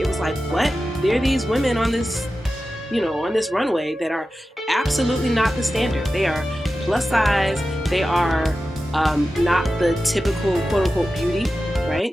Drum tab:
CC |----------------|x---------------|x---------------|----------------|
HH |x-x-x-x-x-x-x-x-|----------------|--x-x-x-x-x-x-x-|x-x-x-x-x-x-x-x-|
SD |----o-----o-o---|----------------|----o-------o---|----o-------o---|
FT |------oo-----o--|----------------|-------o--------|-------o--------|
BD |o---o---o---o---|o---------------|o---o---o---o---|o---o---o---o---|

CC |----------------|
HH |x-x-x-xxx-x-x-x-|
SD |----o-----o-o---|
FT |-------o--------|
BD |o---o---o---o-o-|